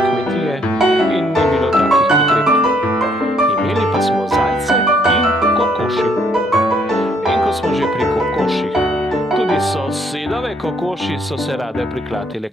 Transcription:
upright piano
Already playing: B2 G4 E5 G5
0.26 G3 B3 E4
0.63 A2
0.81 F#4 F#5
0.99 G3 C#4 E4 E5
1.35 E2 A4 E5 A5
1.73 G3 C#4 E4 E5 E6
1.91 C#5 C#6
2.10 D3 F#5 F#6
2.28 E5 E6
2.46 A3 C4 D4 D5 D6
2.64 B4 B5
2.83 A2
3.01 C5 C6
3.20 A3 C4 D4
3.38 D5 D6
3.57 G2
3.76 A4 A5
3.94 G3 B3 D4 G4 G5
4.31 D2 B4 G5 B5
4.68 G3 B3 D4 F#5 F#6
4.87 D5 D6
5.04 E2 F#5 F#6
5.23 E5 E6
5.42 G#3 D4 E4 D5 D6
5.60 B4 B5
5.79 B2
5.97 A4 A5
6.16 G#3 D4 E4
6.34 B4 B5
6.52 A2 C#5 C#6
6.71 B4 B5
6.89 G3 C#4 E4 A4 A5
7.25 E2 G4 E5 G5
7.63 G3 C#4 E4 A4 A5
7.82 B4 B5
8.00 D2 A4 A5
8.20 B4 B5
8.38 F#3 C4 D4 A4 A5
8.75 D2 F#4 D5 F#5
9.11 D3 A3 D4 A4 A5
9.31 F#4 F#5
9.49 G2 G4 D5 G5
9.87 D3 B3 D4
10.26 D2
10.63 D3 B3 D4
11.00 G2
11.38 D3 B3 D4
11.74 D2
12.12 D3 B3 D4

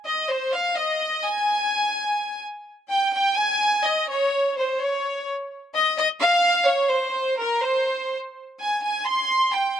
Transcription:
violin section
0.05 D#5
0.29 C5
0.53 F5
0.75 D#5
1.24 G#5
2.89 G5
3.13 G5
3.37 G#5
3.84 D#5
4.09 C#5
4.57 C5
4.80 C#5
5.74 D#5
5.97 D#5
6.19 F5
6.66 C#5
6.89 C5
7.38 A#4
7.62 C5
8.60 G#5
8.82 G#5
9.05 C6
9.52 G5

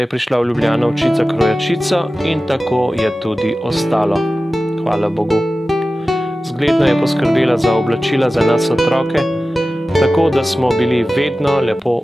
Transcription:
nylon-string guitar
0.55 D3 F#3
0.61 D4
1.02 E4
1.41 F#4
1.80 G4
2.14 F#2 F#3
2.19 D4 A4
2.60 B4
2.99 C#5
3.38 B4
3.70 E3 G3
3.75 C#4 A4
4.16 G4
4.53 A4
4.93 B4
5.30 A4
5.69 G4
6.08 F#4
6.68 E4
6.80 D3 F#3
6.87 D4
7.25 E4
7.64 F#4
8.03 G4
8.34 E3 G3
8.40 C#4 A4
8.79 B4
9.17 C#5
9.56 B4
9.89 F#2 F#3
9.94 D4 A4
10.33 G4
10.71 A4
11.09 B4
11.47 A4

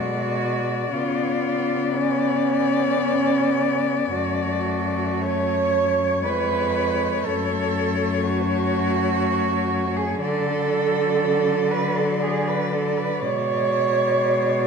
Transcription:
cello
Already playing: B2 G#3 F#4 D5
0.93 C#3 B3 F4
1.97 C#4
4.11 F#2 A3 F#4
5.21 C#5
6.24 F2 G#3 B4
7.24 F#2 A3 A4
8.22 F#4
9.96 G#4
10.21 D3 F#3 A4 D5
11.71 B4
11.96 A4
12.22 G#4
12.48 B4
12.73 A4
12.97 B4
13.22 B2 G#3 C#5

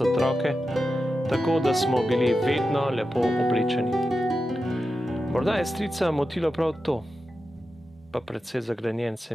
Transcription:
nylon-string guitar
Already playing: C3 E3 C4
0.04 B4
0.19 D5
0.68 C3 E3
0.73 C4 C5
1.25 A2 E3
1.31 C4 E4
1.64 F#4
1.81 G4
1.96 A4
2.11 B4
2.26 A4
2.42 F#4
2.49 A#2 E3
2.55 C#4 G4
3.15 B2 E3
3.20 B3 F#4
3.92 G4
4.11 F#4
4.30 E4
4.49 C4
4.61 B2 F#3
4.68 A3 D#4
5.07 E2
5.28 G3
5.38 B3
5.48 E4
5.57 G4

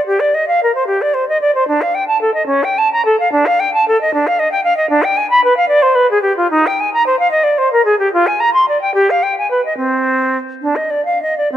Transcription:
flute
0.06 G4
0.20 D5
0.34 D#5
0.48 F5
0.63 A#4
0.75 C5
0.87 G4
1.01 D5
1.14 C5
1.28 D#5
1.41 D5
1.54 C5
1.68 D4
1.81 F5
1.94 G5
2.07 A5
2.21 A4
2.34 D#5
2.46 C#4
2.63 G5
2.78 A5
2.93 A#5
3.05 A4
3.19 F5
3.32 D4
3.46 F5
3.60 G5
3.73 A5
3.88 A4
4.01 D#5
4.14 D4
4.27 F5
4.39 D#5
4.52 G5
4.64 F5
4.77 D#5
4.90 D4
5.03 G5
5.17 G#5
5.30 B5
5.44 B4
5.57 F5
5.68 D5
5.82 C5
5.95 B4
6.11 G#4
6.22 G4
6.37 F4
6.50 D#4
6.66 G5
6.80 G#5
6.93 A#5
7.06 C5
7.19 F5
7.31 D#5
7.43 D5
7.58 C5
7.72 A#4
7.85 G#4
7.99 G4
8.13 F4
8.27 G#5
8.40 A#5
8.53 C6
8.68 D5
8.81 G5
8.94 G4
9.10 F5
9.23 G5
9.38 G#5
9.50 B4
9.65 D#5
9.77 C4
10.62 D4
10.76 D#5
10.90 D5
11.05 F5
11.22 D#5
11.37 D5
11.52 C4

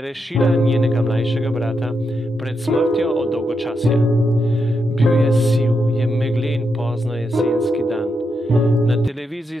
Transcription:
tine electric piano
0.35 A#2 C#4 F4
0.39 G#4 C5
2.68 D#4 F4 G#4
2.73 B4
3.83 A#2 D4 F#4
3.88 G#4 C#5
5.00 A#2 C#4 F4
5.04 G#4 C5
7.33 D#4 F4 G#4
7.39 B4
8.49 A#2 D4 F#4
8.54 G#4 C#5

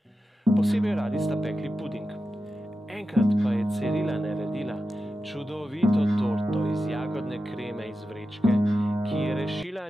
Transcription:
upright piano
0.47 G#2
1.14 D#3
3.16 G#2
3.83 D#3
5.83 G#2
6.48 D#3
8.44 G#2
9.11 D#3

